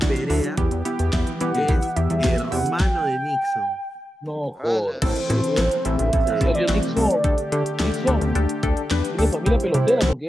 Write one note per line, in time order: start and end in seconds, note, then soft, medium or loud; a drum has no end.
0.00 0.13 D2 loud
0.00 2.76 E3 medium
0.00 0.53 F#3 medium
0.00 0.53 D4 medium
0.00 0.21 D4 medium
0.00 0.11 D4 medium
0.00 0.21 E4 medium
0.00 0.21 F#4 loud
0.00 kick loud
0.00 snare loud
0.00 closed hi-hat medium
0.16 closed hi-hat medium
0.29 0.41 D2 loud
0.29 0.48 D4 medium
0.29 0.48 E4 medium
0.29 0.48 F#4 loud
0.29 0.38 E5 medium
0.29 open hi-hat medium
0.44 closed hi-hat medium
0.57 0.69 E2 loud
0.57 0.66 E3 medium
0.57 2.77 B3 medium
0.57 0.76 B3 loud
0.57 0.76 E4 loud
0.57 2.77 G4 medium
0.57 0.76 G4 loud
0.57 kick loud
0.57 closed hi-hat medium
0.71 0.82 E2 medium
0.71 closed hi-hat medium
0.85 1.04 B3 loud
0.85 0.94 B3 medium
0.85 1.04 E4 medium
0.85 1.04 G4 loud
0.85 closed hi-hat medium
0.99 1.10 E2 loud
0.99 1.08 G4 medium
0.99 closed hi-hat medium
1.13 1.24 E2 loud
1.13 1.32 B3 medium
1.13 1.32 E4 medium
1.13 1.32 G4 loud
1.13 1.22 E5 medium
1.13 kick loud
1.13 snare loud
1.13 closed hi-hat medium
1.27 1.36 E3 medium
1.27 closed hi-hat medium
1.41 1.52 E3 loud
1.41 1.49 G3 medium
1.41 1.60 B3 loud
1.41 1.60 E4 medium
1.41 1.60 G4 loud
1.41 1.97 F#5 loud
1.41 closed hi-hat medium
1.55 1.63 B3 medium
1.55 closed hi-hat soft
1.68 1.80 E2 loud
1.68 1.87 B3 medium
1.68 1.87 E4 medium
1.68 1.87 G4 loud
1.68 1.77 G4 loud
1.68 kick loud
1.68 closed hi-hat medium
1.83 1.91 E5 medium
1.83 closed hi-hat medium
1.96 2.07 E2 medium
1.96 2.05 E3 medium
1.96 2.15 B3 medium
1.96 2.15 E4 medium
1.96 2.15 G4 medium
1.96 2.53 E5 loud
1.96 closed hi-hat medium
2.10 2.21 E2 loud
2.10 2.19 G3 medium
2.10 closed hi-hat soft
2.24 2.35 E2 loud
2.24 2.33 B3 medium
2.24 2.43 B3 medium
2.24 2.43 E4 medium
2.24 2.43 G4 medium
2.24 kick loud
2.24 snare loud
2.24 closed hi-hat medium
2.38 closed hi-hat medium
2.52 2.63 E2 loud
2.52 2.71 B3 medium
2.52 2.71 E4 medium
2.52 2.71 G4 medium
2.52 2.60 E5 medium
2.52 2.79 F#5 loud
2.52 open hi-hat medium
2.66 closed hi-hat medium
2.79 4.42 G5 loud
2.79 kick loud
2.79 snare medium
5.02 5.13 A1 loud
5.02 7.22 E3 medium
5.02 9.42 A3 medium
5.02 7.22 C4 medium
5.02 5.21 C4 loud
5.02 5.21 E4 medium
5.02 5.21 A4 loud
5.02 5.87 C5 loud
5.02 kick loud
5.02 closed hi-hat medium
5.02 crash loud
5.16 closed hi-hat medium
5.30 5.41 A2 loud
5.30 5.49 C4 medium
5.30 5.49 E4 medium
5.30 5.49 A4 medium
5.30 closed hi-hat medium
5.44 closed hi-hat medium
5.57 5.69 A1 loud
5.57 5.76 C4 medium
5.57 5.76 E4 medium
5.57 5.76 A4 medium
5.57 snare loud
5.57 closed hi-hat medium
5.71 closed hi-hat medium
5.85 5.96 A1 loud
5.85 6.04 C4 medium
5.85 6.04 E4 medium
5.85 6.04 A4 medium
5.85 6.56 E5 loud
5.85 closed hi-hat medium
5.99 6.10 A1 medium
5.99 closed hi-hat medium
6.13 6.24 A1 loud
6.13 6.32 C4 medium
6.13 6.32 E4 medium
6.13 6.32 A4 medium
6.13 kick loud
6.13 closed hi-hat medium
6.27 closed hi-hat medium
6.41 6.52 A1 loud
6.41 6.60 C4 loud
6.41 6.60 E4 medium
6.41 6.60 A4 loud
6.41 kick medium
6.41 closed hi-hat medium
6.55 6.96 D5 loud
6.55 closed hi-hat soft
6.69 6.80 A1 loud
6.69 6.88 C4 loud
6.69 6.88 E4 medium
6.69 6.88 F#4 loud
6.69 snare loud
6.69 closed hi-hat medium
6.83 closed hi-hat medium
6.96 7.07 C2 medium
6.96 7.15 C4 medium
6.96 7.15 E4 medium
6.96 7.15 A4 medium
6.96 7.76 D5 loud
6.96 open hi-hat medium
7.11 closed hi-hat medium
7.24 7.35 D2 loud
7.24 9.44 D3 medium
7.24 7.43 D4 loud
7.24 9.44 G4 medium
7.24 7.43 G4 medium
7.24 7.43 A4 loud
7.24 kick loud
7.24 closed hi-hat medium
7.38 closed hi-hat medium
7.52 7.63 D3 loud
7.52 7.71 D4 medium
7.52 7.71 G4 medium
7.52 7.71 A4 medium
7.52 closed hi-hat medium
7.66 closed hi-hat medium
7.80 7.91 D2 loud
7.80 7.98 D4 medium
7.80 7.99 G4 medium
7.80 7.98 A4 loud
7.80 snare loud
7.80 closed hi-hat medium
7.94 closed hi-hat medium
8.07 8.19 D2 loud
8.07 8.26 D4 medium
8.07 8.26 G4 medium
8.07 8.26 A4 loud
8.07 closed hi-hat medium
8.21 8.32 D2 loud
8.21 closed hi-hat soft
8.35 8.46 D2 loud
8.35 8.54 D4 medium
8.35 8.54 G4 medium
8.35 8.54 A4 loud
8.35 closed hi-hat medium
8.49 closed hi-hat medium
8.63 8.74 D2 loud
8.63 8.82 D4 loud
8.63 8.82 G4 loud
8.63 8.82 A4 loud
8.63 kick medium
8.63 closed hi-hat medium
8.77 closed hi-hat soft
8.91 9.02 E2 medium
8.91 9.10 D4 loud
8.91 9.10 G4 loud
8.91 9.10 B4 loud
8.91 snare loud
8.91 closed hi-hat medium
9.05 closed hi-hat medium
9.18 9.30 D2 loud
9.18 9.37 D4 medium
9.18 9.37 G4 medium
9.18 9.37 A4 loud
9.18 open hi-hat medium
9.33 closed hi-hat medium
9.46 9.57 C2 loud
9.46 10.13 C3 medium
9.46 10.13 G3 medium
9.46 9.65 C4 loud
9.46 9.65 E4 medium
9.46 10.13 E4 medium
9.46 9.65 G4 loud
9.46 10.13 C5 loud
9.46 kick loud
9.46 closed hi-hat medium
9.60 closed hi-hat medium
9.74 9.85 C3 loud
9.74 9.93 C4 medium
9.74 9.93 E4 medium
9.74 9.93 G4 medium
9.74 closed hi-hat medium
9.88 closed hi-hat medium
10.02 10.13 C2 loud
10.02 10.13 C4 medium
10.02 10.13 E4 medium
10.02 10.13 F#4 medium
10.02 snare loud
10.02 closed hi-hat medium